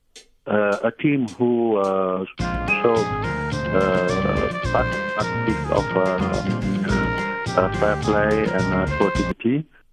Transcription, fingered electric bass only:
0, 0, Header, 1, 3, 480
1, 0, Start_track
1, 0, Tempo, 561798
1, 135, Time_signature, 4, 2, 24, 8
1, 7959, End_track
2, 0, Start_track
2, 0, Title_t, "Fingered electric bass"
2, 0, Program_c, 0, 33
2, 2050, Note_on_c, 0, 34, 84
2, 2268, Note_off_c, 0, 34, 0
2, 2651, Note_on_c, 0, 32, 79
2, 2770, Note_on_c, 0, 38, 83
2, 2782, Note_off_c, 0, 32, 0
2, 3336, Note_off_c, 0, 38, 0
2, 3489, Note_on_c, 0, 34, 65
2, 3599, Note_off_c, 0, 34, 0
2, 3599, Note_on_c, 0, 38, 73
2, 3822, Note_off_c, 0, 38, 0
2, 3967, Note_on_c, 0, 34, 93
2, 4186, Note_off_c, 0, 34, 0
2, 4562, Note_on_c, 0, 46, 68
2, 4674, Note_off_c, 0, 46, 0
2, 4680, Note_on_c, 0, 38, 84
2, 4903, Note_off_c, 0, 38, 0
2, 5284, Note_on_c, 0, 41, 76
2, 5396, Note_off_c, 0, 41, 0
2, 5533, Note_on_c, 0, 46, 72
2, 5751, Note_off_c, 0, 46, 0
2, 5894, Note_on_c, 0, 34, 92
2, 6111, Note_off_c, 0, 34, 0
2, 6495, Note_on_c, 0, 32, 77
2, 6617, Note_on_c, 0, 38, 82
2, 6629, Note_off_c, 0, 32, 0
2, 7183, Note_off_c, 0, 38, 0
2, 7335, Note_on_c, 0, 34, 79
2, 7454, Note_off_c, 0, 34, 0
2, 7454, Note_on_c, 0, 38, 72
2, 7674, Note_off_c, 0, 38, 0
2, 7816, Note_on_c, 0, 34, 107
2, 7959, Note_off_c, 0, 34, 0
2, 7959, End_track
3, 0, Start_track
3, 0, Title_t, "Muted fingered electric bass strokes"
3, 3369, Note_on_c, 9, 29, 29
3, 3454, Note_off_c, 9, 29, 0
3, 3843, Note_on_c, 9, 29, 32
3, 3929, Note_off_c, 9, 29, 0
3, 7217, Note_on_c, 9, 29, 30
3, 7303, Note_off_c, 9, 29, 0
3, 7959, End_track
0, 0, End_of_file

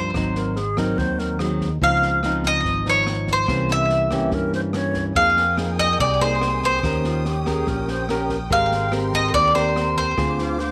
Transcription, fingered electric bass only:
0, 0, Header, 1, 2, 480
1, 0, Start_track
1, 0, Tempo, 418118
1, 165, Time_signature, 4, 2, 24, 8
1, 12300, End_track
2, 0, Start_track
2, 0, Title_t, "Fingered electric bass"
2, 0, Program_c, 0, 33
2, 0, Note_on_c, 0, 43, 78
2, 121, Note_off_c, 0, 43, 0
2, 167, Note_on_c, 0, 32, 94
2, 1080, Note_off_c, 0, 32, 0
2, 1127, Note_on_c, 0, 39, 75
2, 2041, Note_off_c, 0, 39, 0
2, 2083, Note_on_c, 0, 37, 99
2, 2998, Note_off_c, 0, 37, 0
2, 3041, Note_on_c, 0, 32, 82
2, 3958, Note_off_c, 0, 32, 0
2, 3997, Note_on_c, 0, 36, 96
2, 4916, Note_off_c, 0, 36, 0
2, 4955, Note_on_c, 0, 43, 83
2, 5875, Note_off_c, 0, 43, 0
2, 5917, Note_on_c, 0, 41, 99
2, 6836, Note_off_c, 0, 41, 0
2, 6885, Note_on_c, 0, 36, 81
2, 7800, Note_off_c, 0, 36, 0
2, 7843, Note_on_c, 0, 39, 94
2, 8759, Note_off_c, 0, 39, 0
2, 8809, Note_on_c, 0, 34, 81
2, 9722, Note_off_c, 0, 34, 0
2, 9763, Note_on_c, 0, 32, 100
2, 10679, Note_off_c, 0, 32, 0
2, 10722, Note_on_c, 0, 39, 75
2, 11638, Note_off_c, 0, 39, 0
2, 11682, Note_on_c, 0, 38, 101
2, 12300, Note_off_c, 0, 38, 0
2, 12300, End_track
0, 0, End_of_file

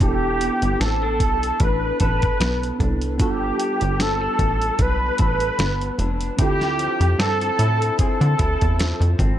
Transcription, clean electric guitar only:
0, 0, Header, 1, 2, 480
1, 0, Start_track
1, 0, Tempo, 798722
1, 1, Time_signature, 4, 2, 24, 8
1, 5642, End_track
2, 0, Start_track
2, 0, Title_t, "Clean electric guitar"
2, 0, Program_c, 0, 27
2, 0, Note_on_c, 0, 69, 61
2, 2, Note_on_c, 0, 52, 76
2, 6, Note_off_c, 0, 69, 0
2, 6, Note_on_c, 0, 69, 60
2, 247, Note_on_c, 0, 59, 51
2, 486, Note_on_c, 0, 60, 50
2, 614, Note_off_c, 0, 60, 0
2, 614, Note_on_c, 0, 62, 52
2, 718, Note_off_c, 0, 69, 0
2, 721, Note_on_c, 0, 69, 62
2, 956, Note_off_c, 0, 62, 0
2, 963, Note_on_c, 0, 62, 59
2, 1199, Note_off_c, 0, 69, 0
2, 1201, Note_on_c, 0, 69, 62
2, 1438, Note_off_c, 0, 59, 0
2, 1440, Note_on_c, 0, 59, 59
2, 1680, Note_off_c, 0, 62, 0
2, 1683, Note_on_c, 0, 62, 52
2, 1920, Note_on_c, 0, 43, 77
2, 1922, Note_off_c, 0, 52, 0
2, 1924, Note_off_c, 0, 69, 0
2, 1924, Note_on_c, 0, 69, 64
2, 2156, Note_off_c, 0, 62, 0
2, 2158, Note_off_c, 0, 59, 0
2, 2158, Note_on_c, 0, 59, 51
2, 2400, Note_on_c, 0, 60, 53
2, 2532, Note_off_c, 0, 60, 0
2, 2532, Note_on_c, 0, 62, 52
2, 2632, Note_off_c, 0, 69, 0
2, 2635, Note_on_c, 0, 69, 63
2, 2869, Note_off_c, 0, 62, 0
2, 2876, Note_on_c, 0, 62, 58
2, 3113, Note_off_c, 0, 69, 0
2, 3116, Note_on_c, 0, 69, 65
2, 3347, Note_off_c, 0, 59, 0
2, 3354, Note_on_c, 0, 59, 52
2, 3595, Note_off_c, 0, 62, 0
2, 3597, Note_on_c, 0, 62, 52
2, 3835, Note_off_c, 0, 62, 0
2, 3836, Note_on_c, 0, 50, 65
2, 3837, Note_on_c, 0, 64, 61
2, 3840, Note_off_c, 0, 43, 0
2, 3890, Note_off_c, 0, 59, 0
2, 4075, Note_on_c, 0, 53, 53
2, 4319, Note_on_c, 0, 60, 52
2, 4559, Note_off_c, 0, 64, 0
2, 4562, Note_on_c, 0, 64, 57
2, 4796, Note_off_c, 0, 60, 0
2, 4799, Note_on_c, 0, 60, 57
2, 5035, Note_off_c, 0, 64, 0
2, 5037, Note_on_c, 0, 64, 63
2, 5219, Note_off_c, 0, 69, 0
2, 5274, Note_off_c, 0, 53, 0
2, 5281, Note_on_c, 0, 53, 55
2, 5519, Note_off_c, 0, 60, 0
2, 5521, Note_on_c, 0, 60, 49
2, 5642, Note_off_c, 0, 50, 0
2, 5642, Note_off_c, 0, 53, 0
2, 5642, Note_off_c, 0, 60, 0
2, 5642, Note_off_c, 0, 64, 0
2, 5642, End_track
0, 0, End_of_file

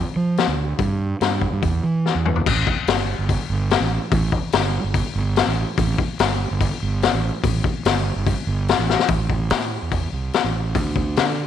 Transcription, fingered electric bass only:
0, 0, Header, 1, 2, 480
1, 0, Start_track
1, 0, Tempo, 415225
1, 912, Time_signature, 4, 2, 24, 8
1, 13254, End_track
2, 0, Start_track
2, 0, Title_t, "Fingered electric bass"
2, 0, Program_c, 0, 33
2, 186, Note_on_c, 0, 53, 78
2, 479, Note_off_c, 0, 53, 0
2, 549, Note_on_c, 0, 38, 70
2, 842, Note_off_c, 0, 38, 0
2, 915, Note_on_c, 0, 43, 89
2, 1305, Note_off_c, 0, 43, 0
2, 1397, Note_on_c, 0, 43, 71
2, 1689, Note_off_c, 0, 43, 0
2, 1763, Note_on_c, 0, 43, 74
2, 1858, Note_off_c, 0, 43, 0
2, 1883, Note_on_c, 0, 40, 91
2, 2076, Note_off_c, 0, 40, 0
2, 2120, Note_on_c, 0, 52, 77
2, 2412, Note_off_c, 0, 52, 0
2, 2483, Note_on_c, 0, 40, 73
2, 2774, Note_off_c, 0, 40, 0
2, 2848, Note_on_c, 0, 33, 97
2, 3041, Note_off_c, 0, 33, 0
2, 3324, Note_on_c, 0, 31, 78
2, 3615, Note_off_c, 0, 31, 0
2, 3683, Note_on_c, 0, 31, 77
2, 3878, Note_off_c, 0, 31, 0
2, 4041, Note_on_c, 0, 31, 87
2, 4334, Note_off_c, 0, 31, 0
2, 4396, Note_on_c, 0, 33, 84
2, 4593, Note_off_c, 0, 33, 0
2, 4764, Note_on_c, 0, 33, 106
2, 4958, Note_off_c, 0, 33, 0
2, 5241, Note_on_c, 0, 31, 76
2, 5533, Note_off_c, 0, 31, 0
2, 5593, Note_on_c, 0, 31, 78
2, 5791, Note_off_c, 0, 31, 0
2, 5957, Note_on_c, 0, 31, 101
2, 6250, Note_off_c, 0, 31, 0
2, 6321, Note_on_c, 0, 33, 77
2, 6515, Note_off_c, 0, 33, 0
2, 6681, Note_on_c, 0, 33, 104
2, 6875, Note_off_c, 0, 33, 0
2, 7163, Note_on_c, 0, 31, 86
2, 7452, Note_off_c, 0, 31, 0
2, 7526, Note_on_c, 0, 31, 78
2, 7717, Note_off_c, 0, 31, 0
2, 7888, Note_on_c, 0, 31, 103
2, 8174, Note_off_c, 0, 31, 0
2, 8242, Note_on_c, 0, 33, 85
2, 8433, Note_off_c, 0, 33, 0
2, 8597, Note_on_c, 0, 33, 101
2, 8790, Note_off_c, 0, 33, 0
2, 9079, Note_on_c, 0, 31, 84
2, 9367, Note_off_c, 0, 31, 0
2, 9433, Note_on_c, 0, 31, 85
2, 9626, Note_off_c, 0, 31, 0
2, 9790, Note_on_c, 0, 31, 97
2, 10081, Note_off_c, 0, 31, 0
2, 10155, Note_on_c, 0, 33, 76
2, 10347, Note_off_c, 0, 33, 0
2, 10508, Note_on_c, 0, 33, 96
2, 10991, Note_off_c, 0, 33, 0
2, 10991, Note_on_c, 0, 45, 82
2, 11281, Note_off_c, 0, 45, 0
2, 11353, Note_on_c, 0, 40, 77
2, 11642, Note_off_c, 0, 40, 0
2, 11705, Note_on_c, 0, 36, 75
2, 11900, Note_off_c, 0, 36, 0
2, 12070, Note_on_c, 0, 33, 93
2, 12429, Note_off_c, 0, 33, 0
2, 12429, Note_on_c, 0, 38, 92
2, 12913, Note_on_c, 0, 50, 75
2, 12930, Note_off_c, 0, 38, 0
2, 13202, Note_off_c, 0, 50, 0
2, 13254, End_track
0, 0, End_of_file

